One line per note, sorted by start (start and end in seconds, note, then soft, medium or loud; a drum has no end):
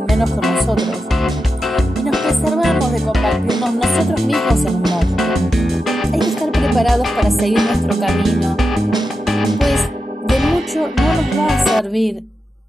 0.08 0.36 D2 loud
0.08 5.48 A3 medium
0.08 0.22 A3 medium
0.08 5.48 C4 medium
0.08 2.78 E4 medium
0.08 5.48 F#4 medium
0.08 kick loud
0.08 closed hi-hat loud
0.26 closed hi-hat medium
0.42 0.56 C4 medium
0.42 0.58 F#4 medium
0.42 0.58 C5 medium
0.42 0.59 E5 medium
0.42 closed hi-hat soft
0.60 0.73 C2 medium
0.60 muted clean electric guitar stroke soft
0.60 closed hi-hat soft
0.77 0.90 A3 medium
0.77 muted clean electric guitar stroke soft
0.77 snare medium
0.93 muted clean electric guitar stroke medium
0.93 closed hi-hat medium
1.10 1.38 D2 medium
1.10 1.26 F#4 medium
1.10 1.26 C5 medium
1.10 1.27 E5 medium
1.10 kick medium
1.10 closed hi-hat medium
1.28 1.40 A3 medium
1.28 muted clean electric guitar stroke soft
1.28 snare soft
1.28 closed hi-hat medium
1.45 muted clean electric guitar stroke soft
1.45 kick medium
1.45 closed hi-hat medium
1.62 1.78 F#4 medium
1.62 1.78 C5 medium
1.62 1.77 E5 medium
1.62 muted fingered electric bass stroke soft
1.62 closed hi-hat soft
1.78 1.92 F#2 medium
1.78 1.91 F#3 medium
1.78 muted clean electric guitar stroke soft
1.78 kick medium
1.78 closed hi-hat medium
1.96 2.08 A3 medium
1.96 muted clean electric guitar stroke soft
1.96 closed hi-hat soft
2.12 2.28 F#4 medium
2.12 2.28 C5 medium
2.12 2.29 E5 loud
2.12 muted clean electric guitar stroke soft
2.12 muted fingered electric bass stroke soft
2.12 snare loud
2.29 2.43 D2 medium
2.29 closed hi-hat soft
2.46 2.59 A3 medium
2.46 muted clean electric guitar stroke soft
2.46 closed hi-hat medium
2.63 2.81 D#2 medium
2.63 2.76 F#3 medium
2.63 2.77 F#4 medium
2.63 2.76 C5 medium
2.63 2.76 E5 medium
2.63 closed hi-hat soft
2.80 3.08 D2 loud
2.80 2.93 A3 medium
2.80 10.94 D4 medium
2.80 closed hi-hat medium
2.97 closed hi-hat medium
3.15 3.27 C4 medium
3.15 3.35 F#4 medium
3.15 3.35 C5 medium
3.15 3.35 E5 medium
3.15 kick medium
3.15 closed hi-hat soft
3.31 3.45 F#2 medium
3.31 muted clean electric guitar stroke soft
3.31 closed hi-hat soft
3.49 3.61 A3 medium
3.49 muted clean electric guitar stroke soft
3.49 snare medium
3.66 muted clean electric guitar stroke soft
3.66 closed hi-hat soft
3.82 4.10 F#2 loud
3.82 3.98 F#4 medium
3.82 3.98 C5 medium
3.82 3.98 E5 medium
3.82 closed hi-hat medium
4.00 4.12 A3 medium
4.00 muted clean electric guitar stroke soft
4.00 closed hi-hat medium
4.16 4.30 A2 loud
4.16 muted clean electric guitar stroke soft
4.16 closed hi-hat medium
4.33 4.49 F#4 medium
4.33 4.49 C5 medium
4.33 4.48 E5 medium
4.33 closed hi-hat soft
4.50 4.64 D3 medium
4.50 4.63 F#3 medium
4.50 muted clean electric guitar stroke soft
4.50 kick medium
4.50 closed hi-hat medium
4.67 4.80 A3 medium
4.67 muted clean electric guitar stroke soft
4.67 closed hi-hat soft
4.84 muted clean electric guitar stroke soft
4.84 muted fingered electric bass stroke soft
4.84 snare loud
5.01 5.15 F#2 medium
5.01 muted clean electric guitar stroke soft
5.01 kick medium
5.01 snare soft
5.01 closed hi-hat soft
5.18 5.31 A3 medium
5.18 5.34 F#4 medium
5.18 5.34 C5 medium
5.18 5.34 E5 medium
5.18 closed hi-hat medium
5.35 5.49 F2 medium
5.35 5.48 F#3 medium
5.35 muted clean electric guitar stroke soft
5.35 closed hi-hat medium
5.52 5.79 E2 loud
5.52 10.94 G#3 medium
5.52 5.65 A3 medium
5.52 10.94 B3 medium
5.52 10.94 G4 medium
5.52 kick loud
5.52 closed hi-hat loud
5.69 closed hi-hat medium
5.86 5.99 B3 medium
5.86 6.02 G#4 medium
5.86 6.02 D5 loud
5.86 6.02 G5 loud
5.86 closed hi-hat medium
6.04 6.17 D2 medium
6.04 muted clean electric guitar stroke soft
6.04 closed hi-hat soft
6.21 6.33 A3 medium
6.21 muted clean electric guitar stroke soft
6.21 snare loud
6.37 muted clean electric guitar stroke medium
6.37 closed hi-hat medium
6.54 6.81 E2 medium
6.54 6.69 G#4 medium
6.54 6.70 D5 medium
6.54 6.70 G5 medium
6.54 kick medium
6.54 closed hi-hat medium
6.71 6.84 A3 medium
6.71 muted clean electric guitar stroke soft
6.71 closed hi-hat medium
6.88 muted clean electric guitar stroke soft
6.88 kick medium
6.88 closed hi-hat loud
7.05 7.20 G#4 medium
7.05 7.21 D5 medium
7.05 7.20 G5 loud
7.05 muted fingered electric bass stroke medium
7.05 closed hi-hat medium
7.22 7.36 G#2 medium
7.22 7.35 G3 medium
7.22 muted clean electric guitar stroke soft
7.22 kick medium
7.22 closed hi-hat medium
7.39 7.52 G#3 medium
7.39 muted clean electric guitar stroke soft
7.39 closed hi-hat soft
7.56 7.72 G#4 loud
7.56 7.72 D5 medium
7.56 7.72 G5 loud
7.56 muted clean electric guitar stroke soft
7.56 muted fingered electric bass stroke soft
7.56 snare loud
7.74 7.87 E2 medium
7.74 closed hi-hat soft
7.90 8.03 G#3 medium
7.90 muted clean electric guitar stroke soft
7.90 closed hi-hat medium
8.08 8.22 F2 medium
8.08 8.20 G3 medium
8.08 8.20 G#4 soft
8.08 8.20 D5 medium
8.08 8.20 G5 medium
8.08 closed hi-hat soft
8.25 8.52 E2 loud
8.25 8.38 A3 medium
8.25 closed hi-hat medium
8.42 closed hi-hat medium
8.59 8.71 B3 medium
8.59 8.74 G#4 medium
8.59 8.75 D5 medium
8.59 8.75 G5 loud
8.59 kick medium
8.59 closed hi-hat medium
8.76 8.89 G#2 medium
8.76 muted clean electric guitar stroke soft
8.76 closed hi-hat soft
8.92 9.05 A3 medium
8.92 muted clean electric guitar stroke soft
8.92 snare loud
9.10 muted clean electric guitar stroke medium
9.10 closed hi-hat soft
9.27 9.54 G#2 medium
9.27 9.42 G#4 medium
9.27 9.43 D5 medium
9.27 9.43 G5 medium
9.27 closed hi-hat medium
9.44 9.57 A3 medium
9.44 muted clean electric guitar stroke soft
9.44 snare soft
9.44 closed hi-hat medium
9.61 9.84 E1 loud
9.61 9.85 G#4 medium
9.61 9.85 D5 loud
9.61 9.84 G5 medium
9.61 kick loud
9.61 snare medium
9.61 crash medium
10.29 10.53 E1 loud
10.29 10.53 G#4 loud
10.29 10.53 D5 loud
10.29 10.53 G5 loud
10.29 kick loud
10.29 snare loud
10.29 crash medium
10.97 11.25 A1 loud
10.97 11.80 G3 medium
10.97 11.10 A3 medium
10.97 11.80 B3 medium
10.97 11.80 C#4 medium
10.97 11.13 G4 medium
10.97 11.13 C#5 loud
10.97 11.80 F#5 medium
10.97 11.13 F#5 loud
10.97 kick loud
10.97 crash loud
11.14 muted clean electric guitar stroke medium
11.14 closed hi-hat medium
11.32 11.44 G3 medium
11.32 muted clean electric guitar stroke soft
11.32 closed hi-hat medium
11.49 11.62 G1 medium
11.49 11.61 G4 soft
11.49 11.61 C#5 medium
11.49 11.61 F#5 medium
11.49 closed hi-hat soft
11.66 11.80 G4 medium
11.66 11.80 C#5 medium
11.66 11.80 F#5 loud
11.66 muted clean electric guitar stroke soft
11.66 snare loud
11.66 closed hi-hat medium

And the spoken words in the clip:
menos con nosotros y nos preservamos de convertirnos nosotros mismos en un monstruo. Hay que estar preparados para seguir nuestro camino, pues de mucho no nos va a servir